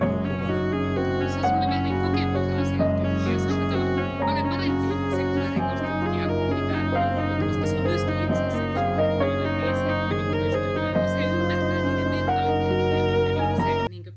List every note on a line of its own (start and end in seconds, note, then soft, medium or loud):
0.01 5.56 F#1 medium
0.01 2.77 F#2 medium
0.01 0.26 G#3 medium
0.01 1.39 C#5 medium
0.25 0.51 C#4 soft
0.25 0.63 C#4 soft
0.48 0.72 D#4 soft
0.48 0.74 F#4 medium
0.72 1.11 C#4 soft
0.72 0.98 G#4 medium
0.96 1.20 C4 soft
0.96 1.23 F#4 medium
1.20 1.58 C#4 soft
1.20 1.46 C#4 medium
1.43 1.69 G#3 soft
1.43 1.81 C#5 medium
1.43 2.76 F#5 medium
1.66 2.03 C#4 soft
1.66 1.92 C#4 soft
1.90 2.26 C#3 soft
1.90 2.15 F#4 medium
2.12 2.49 C#4 soft
2.12 2.37 G#4 soft
2.34 2.60 F#4 soft
2.34 2.71 C#5 soft
2.58 2.94 C#4 soft
2.58 2.79 C#4 soft
2.79 5.55 F#2 medium
2.79 3.05 G#3 medium
2.79 4.17 D#5 medium
3.03 3.40 G#3 soft
3.03 3.27 C#4 soft
3.26 3.50 A#3 soft
3.26 3.52 F#4 soft
3.48 3.87 C#4 soft
3.48 3.76 G#4 medium
3.73 3.97 C4 soft
3.73 3.99 F#4 medium
3.96 4.35 C#4 soft
3.96 4.23 C#4 medium
4.19 4.46 G#3 medium
4.19 4.58 C#5 medium
4.19 5.56 A#5 medium
4.44 4.81 C#4 soft
4.44 4.69 C#4 soft
4.66 5.04 C#3 soft
4.66 4.92 F#4 soft
4.90 5.27 C#4 soft
4.90 5.15 G#4 medium
5.12 5.39 F#4 medium
5.12 5.49 C#5 soft
5.35 5.58 C#4 soft
5.35 5.59 C#4 medium
5.56 10.92 F#1 medium
5.56 8.24 F#2 medium
5.56 5.85 C4 medium
5.56 6.91 G#5 medium
5.80 6.17 D#4 soft
5.80 6.07 D#4 medium
6.02 6.26 F4 soft
6.02 6.30 G#4 soft
6.24 6.62 D#4 soft
6.29 6.53 A#4 soft
6.49 6.72 C#4 soft
6.49 6.75 G#4 medium
6.70 7.07 D#4 soft
6.74 6.97 D#4 soft
6.92 7.20 C4 medium
6.92 7.30 C5 soft
6.92 8.26 F5 medium
7.16 7.53 D#4 soft
7.16 7.42 D#4 soft
7.38 7.75 D#3 soft
7.38 7.64 G#4 soft
7.61 7.97 D#4 soft
7.61 7.87 A#4 soft
7.85 8.10 G#4 medium
7.85 8.21 C5 soft
8.07 8.43 D#4 soft
8.07 8.29 D#4 medium
8.29 10.92 F#2 medium
8.29 8.55 C4 medium
8.29 8.72 D#5 medium
8.52 8.88 A#3 soft
8.52 8.79 D#4 medium
8.75 8.97 C4 soft
8.75 9.01 G#4 soft
8.75 8.96 F5 medium
8.96 9.33 D#4 soft
8.96 9.24 A#4 medium
8.96 9.19 D#5 medium
9.18 9.41 C#4 soft
9.18 9.61 C#5 medium
9.23 9.46 G#4 medium
9.41 9.77 D#4 soft
9.41 9.69 D#4 medium
9.62 9.98 C5 medium
9.67 9.91 C4 medium
9.85 10.21 D#4 soft
9.89 10.12 D#4 medium
10.08 10.43 D#3 soft
10.08 10.35 G#4 medium
10.29 10.64 D#4 soft
10.33 10.56 A#4 soft
10.52 10.78 G#4 medium
10.52 10.87 C5 soft
10.75 10.96 D#4 soft
10.75 10.97 D#4 soft
10.95 13.87 F#1 medium
10.95 13.55 F#2 medium
10.95 12.30 C5 medium
10.95 12.23 D#5 medium
11.19 11.53 D#4 soft
11.40 11.62 F4 soft
11.61 11.97 D#4 medium
11.84 12.06 C#4 soft
12.04 12.40 D#4 soft
12.27 12.62 A#4 medium
12.27 13.59 A#4 medium
12.27 13.33 F#5 medium
12.48 12.84 D#4 soft
12.70 13.06 F#3 soft
12.91 13.27 D#4 soft
13.13 13.49 A#4 medium
13.36 13.72 D#4 soft
13.36 13.59 G#5 medium
13.58 13.87 F#2 medium
13.58 13.87 A#4 medium
13.58 13.87 A#5 medium
13.80 13.87 A#3 soft